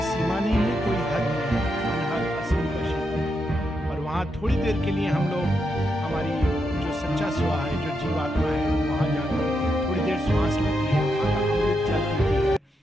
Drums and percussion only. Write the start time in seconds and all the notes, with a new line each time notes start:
0.52 taiko
1.51 taiko
2.50 taiko
3.50 taiko
4.47 taiko
5.12 taiko mid
6.42 taiko
7.07 taiko mid
8.36 taiko
9.00 taiko mid
10.28 taiko
10.92 taiko mid
12.19 taiko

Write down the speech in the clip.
सीमा नहीं है, कोई हद नहीं है। अनहद, असीम का क्षेत्र है। और वहाँ थोड़ी देर के लिए हम लोग, हमारी जो सच्चा स्व है, जो जीवात्मा है, वो वहाँ जाकर थोड़ी देर श्वास लेती है, वहाँ का अमृत जल पीती है,